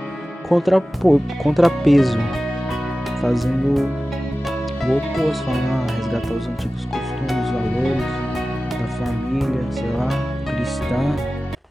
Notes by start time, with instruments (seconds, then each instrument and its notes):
Already playing: string section C#3 E3 G#3 C#4, grand piano G#3 C#4 D#4 E4 C#5 D#5 E5
0.94 fingered electric bass B1, string section D#3 F#3 B3 F#4, cajon bass
1.14 cajon slap
1.30 clean electric guitar B3, cajon slap
1.49 cajon slap
1.63 grand piano C#4 C#5, clean electric guitar D#4, cajon slap
1.98 fingered electric bass F#1, grand piano F#3 B3 D#4 D#5, cajon slap
2.19 clean electric guitar C#4, cajon slap
2.33 fingered electric bass B1, grand piano D#4 D#5, clean electric guitar D#4, cajon bass, cajon slap
2.55 cajon slap
2.69 grand piano B3 B4, clean electric guitar F#4, cajon bass
2.90 cajon slap
3.06 clean electric guitar D#4, cajon slap
3.26 cajon slap
3.41 fingered electric bass B1, cajon bass
3.61 cajon slap
3.75 fingered electric bass C#2, string section C#3 E3 G#3 E4, grand piano G#3 C#4 E4, cajon bass
3.96 cajon slap
4.12 clean electric guitar C#4, cajon slap
4.31 fingered electric bass C#2, cajon slap
4.45 grand piano C#4 C#5, clean electric guitar E4, cajon slap
4.67 cajon slap
4.80 fingered electric bass C#2, grand piano E4 E5, cajon slap
5.02 clean electric guitar D#4, cajon slap
5.14 fingered electric bass C#2, grand piano E4 E5, clean electric guitar E4, cajon bass, cajon slap
5.37 cajon slap
5.50 grand piano C#4 C#5, clean electric guitar F#4, cajon bass
5.73 cajon slap
5.88 clean electric guitar E4, cajon slap
6.08 cajon slap
6.24 fingered electric bass A#1, cajon bass
6.43 cajon slap
6.59 fingered electric bass B1, string section D#3 F#3 B3 F#4, cajon bass
6.78 cajon slap
6.93 grand piano F#3 B3 D#4 G#4 G#5, clean electric guitar B3, cajon slap
7.14 cajon slap
7.29 clean electric guitar D#4, grand piano F#4 F#5, cajon slap
7.49 cajon slap
7.64 fingered electric bass F#1, cajon slap
7.84 clean electric guitar C#4, cajon slap
7.99 fingered electric bass B1, grand piano F#3 B3 D#4 D#5, clean electric guitar D#4, cajon bass, cajon slap
8.20 cajon slap
8.35 grand piano D#4 D#5, clean electric guitar F#4, cajon bass
8.55 cajon slap
8.71 clean electric guitar D#4, cajon slap
8.90 cajon slap
9.06 fingered electric bass B1, cajon bass
9.26 cajon slap
9.40 fingered electric bass C#2, string section C#3 E3 G#3 C#4, grand piano E3 G#3 C#4, cajon bass
9.77 clean electric guitar C#4, cajon slap
9.96 fingered electric bass C#2, cajon slap
10.10 grand piano C#4 C#5, clean electric guitar E4, cajon slap
10.32 cajon slap
10.46 fingered electric bass C#2, grand piano D#4 D#5, cajon slap
10.67 clean electric guitar C#4, cajon slap
10.81 fingered electric bass F#1, string section C#3 F#3 A#3 F#4, grand piano F#3 A#3 C#4 C#5, clean electric guitar D#4, cajon bass, cajon slap
11.02 cajon slap
11.17 clean electric guitar C#4, cajon bass
11.37 cajon slap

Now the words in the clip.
contrapo, contrapeso, fazendo o oposto, falando, ah, resgatar os antigos costumes, valores da família, sei lá, cristã,